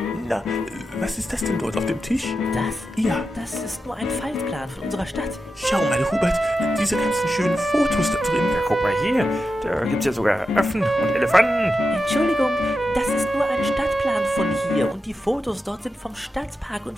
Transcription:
Already playing: clean electric guitar A3 E4 G#4 B4
0.14 muted clean electric guitar stroke
0.30 muted clean electric guitar stroke
0.45 clean electric guitar A3 E4 G#4 B4
0.62 muted clean electric guitar stroke
0.78 muted clean electric guitar stroke
0.93 clean electric guitar A3 E4 G#4 C#5
1.09 muted clean electric guitar stroke
1.26 muted clean electric guitar stroke
1.41 clean electric guitar A3 E4 G#4 B4
1.58 muted clean electric guitar stroke
1.74 clean electric guitar A3 E4 G#4 C#5
2.07 muted clean electric guitar stroke
2.23 clean electric guitar A3 E4 G#4 B4
2.38 clean electric guitar A3 E4 G#4 B4
2.71 muted clean electric guitar stroke
2.87 muted clean electric guitar stroke
3.03 clean electric guitar B3 D#4 A4 C#5
3.21 muted clean electric guitar stroke
3.37 muted clean electric guitar stroke
3.52 clean electric guitar B3 D#4 A4 D#5
3.69 muted clean electric guitar stroke
3.86 muted clean electric guitar stroke
4.01 clean electric guitar B3 D#4 A4 C#5
4.18 muted clean electric guitar stroke
4.34 clean electric guitar B3 D#4 A4 C#5
4.66 muted clean electric guitar stroke
4.82 clean electric guitar B3 D#4 A4 D#5
4.99 muted clean electric guitar stroke
5.14 clean electric guitar B3 D#4 A4 C#5
5.31 muted clean electric guitar stroke
5.46 muted clean electric guitar stroke
5.62 trumpet C#5, muted clean electric guitar stroke
5.79 clean electric guitar A3 D4 F#4 D5
5.95 muted clean electric guitar stroke
6.11 trumpet E5, muted clean electric guitar stroke
6.43 muted clean electric guitar stroke
6.59 clean electric guitar A3 D4 F#4 D5
6.76 trumpet D5, muted clean electric guitar stroke
6.92 clean electric guitar A3 D4 F#4 C#5, trumpet B4
7.25 muted clean electric guitar stroke
7.41 clean electric guitar A3 D4 F#4 C#5, trumpet C#5
7.57 trumpet D5
7.74 muted clean electric guitar stroke
7.90 clean electric guitar A3 D4 F#4 C#5
8.07 muted clean electric guitar stroke
8.22 trumpet B4, muted clean electric guitar stroke
8.39 clean electric guitar A3 D4 F#4 C#5
8.55 muted clean electric guitar stroke
8.69 trumpet B4, muted clean electric guitar stroke
9.04 muted clean electric guitar stroke
9.19 clean electric guitar A3 D4 F#4 C#5, trumpet A4
9.39 muted clean electric guitar stroke
9.69 muted clean electric guitar stroke
9.84 clean electric guitar A3 D4 F#4 C#5
10.00 muted clean electric guitar stroke
10.33 muted clean electric guitar stroke
10.48 clean electric guitar A3 D4 F#4 C#5
10.64 muted clean electric guitar stroke
10.82 trumpet C#5, muted clean electric guitar stroke
10.97 clean electric guitar A3 D4 F#4 D5
11.14 muted clean electric guitar stroke
11.30 trumpet E5, muted clean electric guitar stroke
11.63 muted clean electric guitar stroke
11.78 clean electric guitar A3 D4 F#4 D5
11.94 trumpet D5, muted clean electric guitar stroke
12.10 clean electric guitar A3 D4 F#4 C#5
12.43 muted clean electric guitar stroke
12.58 clean electric guitar A3 D4 F#4 C#5
12.77 trumpet B4
12.91 muted clean electric guitar stroke
13.07 clean electric guitar A3 D4 F#4 C#5, trumpet C#5
13.23 muted clean electric guitar stroke
13.40 muted clean electric guitar stroke
13.57 clean electric guitar A3 D4 F#4 C#5
13.73 muted clean electric guitar stroke
13.89 muted clean electric guitar stroke
14.21 muted clean electric guitar stroke
14.37 clean electric guitar A3 D4 F#4 C#5
14.54 muted clean electric guitar stroke
14.69 clean electric guitar A3 D4 F#4 C#5

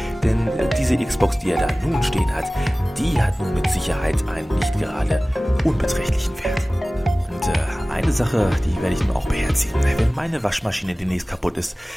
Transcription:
Already playing: grand piano C3 F3 G#3 F4
0.00 sub bass D1
0.23 sub bass D#1, grand piano D#3 F#3 A#3 F4, kick
0.47 synth pluck C5
0.59 sub bass D#1, grand piano D#3 F#3 A#3 C4, synth pluck C#5
0.71 sub bass D#2, synth pluck D#5, finger snap, kick
0.84 sub bass D#2, grand piano D#3 F#3 A#3 F4
1.08 sub bass D#1
1.20 synth pluck F5, kick
1.33 sub bass F#1
1.45 grand piano D#3 F#3 A#3 F4
1.57 sub bass F#1, synth pluck F#5
1.69 sub bass F1, finger snap, kick
1.81 grand piano D#3 F#3 A#3 F4
1.93 sub bass F#1, grand piano C#3 F#3 A#3 F#4, synth pluck G#5
2.18 sub bass F#1, synth pluck A#5, kick
2.43 synth pluck F#5
2.54 sub bass F#1, grand piano C#3 F#3 A#3 F#4
2.67 sub bass F#2, finger snap, kick
2.79 sub bass F#2, grand piano C#3 F#3 A#3 F#4
3.03 sub bass F#1
3.16 sub bass F#2, synth pluck G#5, kick
3.39 grand piano C#3 F#3 A#3 F#4
3.52 sub bass F#1
3.64 sub bass F#2, synth pluck F#5, finger snap, kick
3.76 grand piano C#3 F#3 A#3 C#4
3.89 sub bass F#1
4.01 sub bass G1
4.13 sub bass G#1, grand piano C3 F3 G#3 D#4, kick
4.50 sub bass G#1, grand piano C3 F3 G#3 D#4
4.62 sub bass G#2, synth pluck F5, finger snap, kick
4.74 sub bass G#2, grand piano C3 F3 G#3 D#4
4.98 sub bass G#1
5.11 synth pluck D#5, kick
5.23 sub bass C2
5.35 grand piano C3 F3 G#3 A#3, synth pluck C5
5.47 sub bass C2
5.59 sub bass G#1, finger snap, kick
5.72 grand piano C3 F3 G#3 D#4
5.84 sub bass F1, grand piano C3 F3 G#3 F4, synth pluck C5
6.08 sub bass F1, kick
6.45 sub bass F1, grand piano C3 F3 G#3 F4, synth pluck C#5
6.57 sub bass F2, finger snap, kick
6.69 sub bass F2, grand piano C3 F3 G#3 F4
6.81 synth pluck D#5
6.94 sub bass F1
7.06 sub bass F2, synth pluck F5, kick
7.30 grand piano C3 F3 G#3 F4
7.42 sub bass F1, synth pluck G#5
7.54 sub bass F2, finger snap, kick
7.67 grand piano C3 F3 G#3 F4
7.79 sub bass F1
7.91 sub bass D1
8.03 sub bass D#1, grand piano C#3 F#3 A#3 D#4, kick, snare
8.40 sub bass D#1, grand piano C#3 F#3 A#3 D#4
8.52 sub bass D#2, kick, snare
8.65 sub bass D#2
8.76 grand piano C#3 F#3 A#3 D#4
8.89 sub bass D#1
9.01 kick, snare
9.13 sub bass F#1
9.25 grand piano C#3 F#3 A#3 D#4
9.38 sub bass F#1
9.49 sub bass D#1, kick, snare
9.74 sub bass C#2, grand piano C#3 G#3 C4 F4
9.98 sub bass C#2, kick, snare

